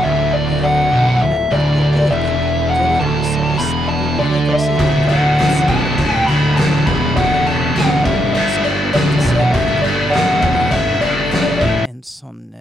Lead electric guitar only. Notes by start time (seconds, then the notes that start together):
0.03 E5
0.33 D5
0.63 F#5
1.22 E5
1.52 D5
2.10 E5
2.70 F#5
3.00 A5
3.58 B5
3.89 A5
4.19 D5
4.49 E5
5.08 F#5
5.68 A5
6.15 G5
6.27 B5
6.56 A5
6.87 B5
7.16 F#5
7.47 A5
7.76 F#5
8.04 E5
8.33 E5
8.64 D5
8.94 D5
9.39 F#5
9.52 E5
9.82 D5
10.10 F#5
10.71 E5
11.01 D5
11.61 E5